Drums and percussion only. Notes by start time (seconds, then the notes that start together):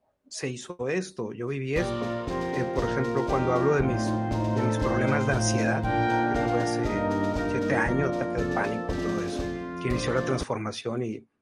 1.76 concert bass drum, crash
2.02 snare
2.27 concert bass drum, snare
2.40 snare
2.53 snare
2.78 concert bass drum, snare
3.04 snare
3.16 snare
3.28 concert bass drum, snare
3.55 snare
3.79 concert bass drum
4.06 snare
4.31 concert bass drum, snare
4.43 snare
4.56 snare
4.81 concert bass drum, snare
5.07 snare
5.20 snare
5.32 concert bass drum, snare
5.58 snare
5.83 concert bass drum, crash
6.09 snare
6.34 concert bass drum, snare
6.47 snare
6.59 snare
6.85 concert bass drum, snare
7.10 snare
7.23 snare
7.35 concert bass drum, snare
7.61 snare
7.86 concert bass drum
8.12 snare
8.38 concert bass drum, snare
8.50 snare
8.63 snare
8.89 concert bass drum, snare
9.39 concert bass drum, snare
9.90 concert bass drum, crash
10.16 snare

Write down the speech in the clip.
se hizo esto, yo viví esto. Eh, por ejemplo, cuando hablo de mis, de mis problemas de ansiedad, que tuve hace siete años, ataque de pánico y todo eso, que inició la transformación y